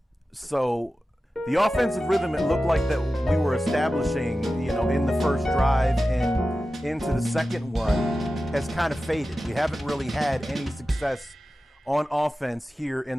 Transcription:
1.36 A#4
1.61 C#5
1.73 D#2 F#4 G#4 D#5, brush sweep, kick
2.00 F#5
2.12 F5, snare, hi-hat pedal
2.37 G2 G3 A#3 C#4 E4 D#5, snare
2.50 C2 G4 A#4 E5, brush sweep, kick
2.74 E4 A#4 C#5, kick, ride
2.90 hi-hat pedal
3.14 C5, snare
3.27 F2 G#4 B4 D#5, brush sweep, kick
3.52 G#4 C#5
3.66 G#3 B3 D#4 F4, snare, hi-hat pedal
3.92 D4 G#4 B4
4.04 E2, brush sweep, kick
4.43 G#3 B3 D4 G#4 A#4, snare, hi-hat pedal
4.68 A#2 F4 F#4 C#5, snare
4.81 D#2 F#3 G#3 C#4 F4, brush sweep, kick
5.08 F#4 G#4 D#5
5.20 F#3 G#3 C#4 F4, snare, hi-hat pedal
5.45 A#4 C#5 F#5, kick
5.58 A#1, brush sweep, kick
5.83 F5
5.97 D#5, snare, hi-hat pedal
6.20 A#2 A#4 C#5 F#5, snare
6.35 D#2 F#3 G#3 C#4 F4, brush sweep, kick
6.73 snare, hi-hat pedal
6.99 F#3 G#3 C#4 F4, muted upright bass stroke, snare
7.11 A#2
7.25 snare
7.38 snare
7.50 snare, hi-hat pedal
7.75 E2, kick, crash
7.84 D#2 C#3 D#5
7.88 D#2 F#3, kick, crash
7.93 G#3 F4
8.14 floor tom
8.20 snare
8.25 floor tom
8.36 snare
8.47 floor tom
8.55 snare
8.61 floor tom
8.69 snare
8.80 floor tom
8.91 snare
8.97 floor tom
9.02 snare
9.12 floor tom
9.24 snare
9.32 floor tom
9.37 snare
9.45 floor tom
9.56 snare
9.67 floor tom
9.73 snare
9.79 floor tom
9.88 snare
10.00 floor tom
10.08 snare
10.14 floor tom
10.21 snare
10.32 floor tom
10.43 snare
10.49 floor tom
10.55 snare
10.66 floor tom
10.89 kick, crash

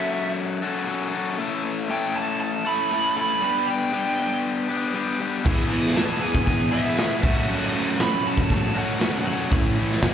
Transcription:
Already playing: F#3 C#4 F#4 A4 E5
0.62 C#4 F#4 A4
0.87 F#3 C#4 F#4 A4
1.13 C#4 F#4 A4
1.38 A3 C#4 E4 A4
1.89 A3 C#4 E4 A4 G5
2.16 A5
2.40 A5
2.65 C#4 E4 A4 B5
2.91 A3 C#4 E4 A4
3.17 C#4 E4 A4 B5
3.42 G3 B3 D4 G4 B5
3.67 G5
3.92 G3 B3 D4 G4
4.68 B3 D4 G4
4.94 G3 B3 D4 G4
5.19 B3 D4 G4
5.45 E3 G#3 B3 E4 G#4, kick, crash
5.70 E3 G#3 B3 E4 G#4, open hi-hat
5.85 snare
5.95 E2 E3 G#3 B3 E4 G#4 A5, snare, open hi-hat
6.20 E3 G#3 B3 E4 G#4 G#5, open hi-hat
6.35 kick
6.46 E3 G#3 B3 E4 G#4 G#5, kick, open hi-hat
6.71 E3 G#3 B3 E4 G#4 E5, open hi-hat
6.97 E1 E3 G#3 B3 E4 G#4, snare, open hi-hat
7.22 F#3 A3 C#4 F#4 E5, kick, crash
7.48 F#3 A3 C#4 F#4
7.73 F#1 F#3 A3 C#4 F#4, open hi-hat
7.98 F#2 F#3 A3 C#4 F#4 B5, snare, open hi-hat
8.24 F#3 A3 C#4 F#4 A5, open hi-hat
8.38 kick
8.50 F#3 A3 C#4 F#4 A5, kick, open hi-hat
8.74 C#2 F#3 A3 C#4 F#4 F#5, open hi-hat
8.99 E2 F#3 A3 C#4 F#4, snare, open hi-hat
9.14 snare
9.25 F#3 A3 C#4 F#4 F#5, open hi-hat
9.50 A2 E3 A3 C#4 E4, kick, open hi-hat
9.77 A2 E3 A3 C#4 E4, open hi-hat
9.91 snare
10.01 A2 E3 A3 C#4 E4 F#5, snare, open hi-hat

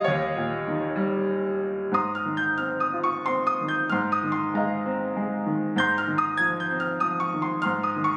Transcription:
Already playing: D#2 A#2 D#3 G3 G4 C#5 D#5 F5
0.04 D#2 C#5
0.09 G4
0.37 A#2
0.67 D#3
0.96 G3
1.91 G#2 A#5 C6 D#6
2.15 F6
2.25 D#3
2.37 G6
2.58 C4 F6
2.80 D#6
2.93 F4
3.04 C#6
3.26 C4 C6
3.47 D#6
3.61 D#3
3.68 G6
3.90 G#2 C6 F6
4.12 D#6
4.23 D#3
4.32 C6
4.54 G#3 D#5 F5 A#5
4.86 C4
5.16 G#3
5.46 D#3
5.76 G#2 A#5 C6 G6
5.98 F6
6.07 D#3
6.18 D#6
6.37 F3 G#6
6.60 G6
6.71 C4
6.80 F6
7.00 F3 D#6
7.20 C#6
7.34 D#3
7.42 C6
7.62 G#2 C6 F6
7.83 D#6
7.96 D#3
8.04 C#6

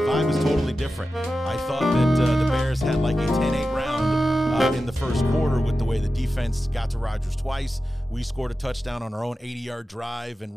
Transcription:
Already playing: F2 G#2 G#3
0.12 D#3 G#3 D4 F4
0.22 hi-hat pedal
0.34 snare
0.45 snare
0.56 D#2, snare
0.78 kick, crash
0.89 F2
1.14 A#3
1.24 C4, hi-hat pedal, ride
1.46 ride
1.57 D#2, ride
1.80 F3 A#3 D4 D#4 G4
1.92 C2 D#4, ride
2.26 hi-hat pedal, ride
2.47 C4, ride
2.59 hi-hat pedal, ride
2.81 F#2 D#3 G#3 D4 F4, ride
2.92 G#1, ride
3.17 A#3
3.27 F3 A#3 C4 D#4 G4, hi-hat pedal, ride
3.50 ride
3.63 ride
3.85 D4, muted upright bass stroke
3.97 F1 D#4, ride
4.47 high tom
4.57 G3 C4 F4 G#4, mid tom
4.71 snare, hi-hat pedal
4.96 kick, crash
5.05 F2 F3
5.09 F1 G#3 A#3, kick, crash
5.14 D#4 G4

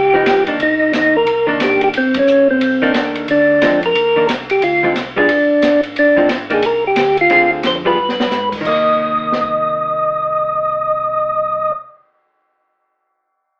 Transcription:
Already playing: C#2 G4
0.14 F3 B3 D#4
0.25 B1, snare, hi-hat pedal, ride
0.47 D#3 A#3 D4, kick, ride
0.59 C2 D#4, ride
0.92 D#2, snare, hi-hat pedal, ride
0.96 D#4
1.17 A#4
1.25 C2, ride
1.47 D#3 A#3 D4
1.60 G#1, snare, hi-hat pedal, ride
1.64 G4
1.81 G4, ride
1.93 G1, ride
1.98 C4
2.14 kick, ride
2.19 C#4
2.27 A#1, hi-hat pedal
2.51 C4
2.60 C2, ride
2.82 D#3 A#3 D4
2.94 D#2, snare, hi-hat pedal, ride
3.15 ride
3.28 D2 D4, ride
3.61 F2 D3 G#3 C4 F4, snare, hi-hat pedal, ride
3.83 A#4, ride
3.95 D#2, ride
4.16 D#3 A#3 D4
4.27 C2, snare, hi-hat pedal, ride
4.50 G4, ride
4.61 D2 F4, ride
4.83 D3 G#3 C4 F4
4.95 C2, snare, hi-hat pedal, ride
5.16 G3 B3 D4 F4 G#4
5.28 G1, ride
5.62 G#1, snare, hi-hat pedal, ride
5.83 ride
5.95 F1 D4, ride
6.16 D3 G#3 C4 F4
6.29 G#1, snare, hi-hat pedal, ride
6.50 D#3 A#3 D4 G#4, ride
6.62 C2 A#4, ride
6.87 G4
6.96 D2, snare, hi-hat pedal, ride
7.17 F4, ride
7.30 D2 D3 C4 F4 G#4, ride
7.63 F2 C5, snare, hi-hat pedal, ride
7.85 G3 B3 F4 G#4 B4
7.98 G2
8.09 snare
8.20 snare
8.31 G#2, snare, hi-hat pedal
8.52 kick, crash
8.61 C2 D#3
8.65 A#3 D#5, kick, crash
9.32 snare
9.43 kick

